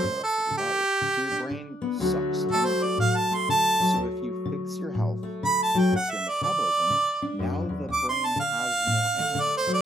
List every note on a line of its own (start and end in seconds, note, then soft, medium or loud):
0.00 0.49 G2 medium
0.00 0.20 C5 medium
0.24 0.53 A4 medium
0.51 0.97 D3 medium
0.58 1.50 G4 medium
1.01 1.47 D3 medium
1.32 2.02 D4 medium
1.51 1.96 D3 medium
1.82 1.98 B3 medium
2.00 2.45 D2 medium
2.00 2.49 D3 medium
2.00 3.79 F#3 medium
2.00 3.30 A3 medium
2.00 3.96 F#4 medium
2.50 2.95 D3 soft
2.50 2.67 A4 loud
2.65 2.85 C5 medium
2.83 2.98 D5 medium
2.98 3.44 A2 medium
2.98 3.18 F5 medium
3.17 3.36 A5 medium
3.31 5.22 A3 medium
3.31 3.49 C6 medium
3.49 3.94 D3 medium
3.49 3.97 A5 loud
3.80 5.74 F#3 medium
3.96 4.42 D2 medium
4.46 4.91 D3 medium
4.95 5.40 A2 medium
5.23 5.92 A3 medium
5.43 5.89 D3 medium
5.43 5.60 B5 medium
5.63 5.80 A5 medium
5.75 5.93 F#3 medium
5.75 5.94 G5 medium
5.92 6.38 G2 medium
5.92 6.12 F#5 medium
6.11 6.30 E5 medium
6.28 6.42 D5 medium
6.41 6.87 D3 medium
6.41 7.38 D5 loud
6.90 7.36 D3 medium
7.22 9.18 D4 medium
7.39 7.69 F#2 medium
7.69 7.88 E2 medium
7.89 8.35 D2 medium
7.93 8.07 D6 medium
8.09 8.27 C6 medium
8.26 8.39 A5 medium
8.36 8.83 D3 medium
8.36 9.42 F5 loud
8.87 9.33 A2 medium
9.19 9.81 A3 medium
9.35 9.81 D3 medium
9.40 9.55 D5 medium
9.57 9.71 C5 medium
9.67 9.81 F#3 medium
9.73 9.81 D5 medium